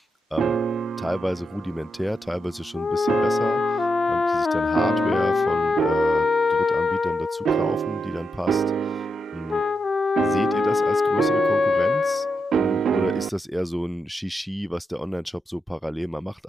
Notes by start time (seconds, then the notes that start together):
0.38 A#2 C#4 F4 G#4 C5
2.77 G#4
3.08 A#2 C#4 F4 G#4 C5
3.79 F4
4.46 D#4
4.76 A#2 G#3 C#4 F4 C5
5.13 G4
5.47 G#4
5.76 D#3 C#4 F4 G4 A#4
5.81 A#4
7.45 D#3 C#4 F4 G4 C5
8.47 G#2 C4 D#4 G4 A#4
9.51 G#4
9.78 G#4
9.84 G4
10.16 G#2 C4 D#4 C5 G5
10.53 G#4
11.17 D#3 C#4 F4 F#4 A#4 C#5
12.52 G#2 C4 D#4 F#4 A#4
12.85 G#2 C4 D#4 F#4 G#4
12.93 A#4